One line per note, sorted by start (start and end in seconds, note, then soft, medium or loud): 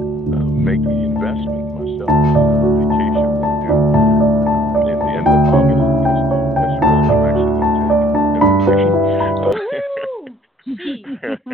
0.00 0.21 D2 soft
0.00 0.57 A2 soft
0.00 0.44 F#4 soft
0.00 0.86 D5 soft
0.00 1.16 A5 soft
0.26 2.01 D2 soft
0.57 1.04 A2 soft
0.86 1.33 D5 soft
1.16 1.64 A5 soft
1.47 1.94 D5 soft
1.79 2.06 F#4 soft
2.08 3.65 D2 soft
2.08 2.51 A5 medium
2.35 2.78 A2 soft
2.35 2.78 D5 soft
2.63 3.04 F#4 soft
2.90 3.31 A5 soft
3.15 3.57 D5 soft
3.43 3.84 A5 soft
3.69 5.23 D2 soft
3.69 4.11 D5 soft
3.94 4.36 A2 soft
3.94 4.37 A5 soft
4.20 4.63 D5 soft
4.46 4.89 A5 soft
4.75 5.16 D5 soft
5.01 5.27 A5 soft
5.26 6.79 D2 medium
5.26 5.68 G5 medium
5.53 5.95 C#3 soft
5.53 5.94 C#5 medium
5.80 6.21 E4 soft
6.05 6.47 G5 soft
6.31 6.73 C#5 soft
6.56 6.83 G5 medium
6.82 8.36 D2 medium
6.82 7.25 A5 medium
7.09 7.51 A2 soft
7.09 7.51 D5 medium
7.35 7.77 F#4 soft
7.62 8.04 A5 soft
7.90 8.31 D5 soft
8.14 8.41 D4 soft
8.14 8.41 A5 soft
8.41 9.53 G2 medium
8.41 8.82 B5 medium
8.67 9.08 G3 soft
8.67 9.08 B4 medium
8.93 9.34 E4 soft
9.20 9.53 B5 soft
9.46 9.53 B4 soft